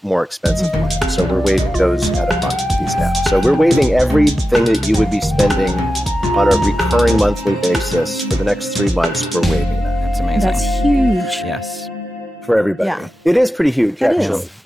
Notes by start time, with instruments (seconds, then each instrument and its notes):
0.45 upright bass F1, synth pluck F3, bansuri D#5, kick, closed hi-hat, shaker
0.63 shaker
0.73 upright bass F1, synth pluck D#3, low conga
0.83 bansuri F5
0.90 closed hi-hat, shaker
1.01 synth pluck C4, kick, cross-stick, closed hi-hat, shaker
1.18 upright bass C2, synth pluck F3, bansuri D#5, closed hi-hat, low conga, shaker
1.25 bansuri D5
1.29 synth pluck C4
1.46 closed hi-hat, shaker
1.58 bansuri D#5, kick, closed hi-hat, low conga, shaker
1.67 bansuri F5
1.74 upright bass C2, synth pluck F4, bansuri D#5, shaker
2.02 upright bass F2, synth pluck G#3, closed hi-hat, low conga, shaker
2.14 bansuri F5, kick, shaker
2.30 upright bass C2, synth pluck F3, cross-stick, shaker
2.42 bansuri F#5, closed hi-hat, low conga
2.50 closed hi-hat
2.59 bansuri G5, closed hi-hat, shaker
2.70 upright bass F1, kick, closed hi-hat, shaker
2.87 low conga, shaker
2.98 upright bass F1, synth pluck F3
3.15 closed hi-hat, shaker
3.26 kick, cross-stick, closed hi-hat, low conga, shaker
3.43 upright bass C2, synth pluck F3, closed hi-hat, shaker
3.54 synth pluck D#4
3.71 synth pluck C3, closed hi-hat, low conga, shaker
3.82 kick, closed hi-hat, shaker
3.99 upright bass C2, shaker
4.10 synth pluck G#3, low conga
4.27 upright bass F2, closed hi-hat, shaker
4.38 kick, shaker
4.55 upright bass C2, cross-stick, low conga, shaker
4.66 closed hi-hat
4.75 closed hi-hat
4.83 synth pluck C3, closed hi-hat, shaker
4.94 upright bass F1, synth pluck F3, ambient pad G#3 C4 D#4 C5, bansuri F5 G5, kick, closed hi-hat, low conga, shaker
5.11 darbuka ka, shaker
5.22 upright bass F1, synth pluck D#3, darbuka ka
5.31 bansuri G5
5.39 closed hi-hat, darbuka tek, low conga, darbuka dum, shaker
5.50 synth pluck C4, kick, cross-stick, closed hi-hat, shaker
5.67 upright bass C2, synth pluck F3, bansuri A#5, closed hi-hat, darbuka tek, shaker
5.72 bansuri G#5
5.78 synth pluck C4, low conga
5.95 closed hi-hat, darbuka ka, shaker
6.05 bansuri A#5, kick, closed hi-hat, shaker
6.23 upright bass C2, synth pluck F4, low conga, shaker
6.34 darbuka tek
6.51 upright bass F2, synth pluck G#3, closed hi-hat, darbuka ka, darbuka dum, shaker
6.62 kick, low conga, shaker
6.79 upright bass C2, synth pluck F3, cross-stick, shaker
6.90 bansuri G#5, closed hi-hat, darbuka dum
6.99 closed hi-hat
7.07 closed hi-hat, darbuka tek, low conga, shaker
7.18 ambient pad D4, kick, closed hi-hat, shaker
7.36 shaker
7.47 low conga
7.63 closed hi-hat, shaker
7.75 kick, cross-stick, closed hi-hat, shaker
7.91 closed hi-hat, low conga, shaker
8.19 closed hi-hat, shaker
8.31 kick, closed hi-hat, low conga, shaker
8.48 shaker
8.75 closed hi-hat, low conga, shaker
8.87 kick, shaker
9.04 cross-stick, shaker
9.15 closed hi-hat, low conga
9.23 closed hi-hat
9.32 closed hi-hat, shaker
9.43 upright bass F1, synth pluck F3, ambient pad G#3 D#4 F4 C5, bansuri G5, snare, floor tom, open hi-hat
9.48 bansuri F5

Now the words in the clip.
more expensive mm-hmm. plan. So we're waiving those out of pocket fees nice. now. So we're waiving everything that you would be spending on a recurring monthly basis for the next three months, we're waiving that. That's amazing. That's huge. Yes. For everybody. Yeah. It is pretty huge, that actually, is.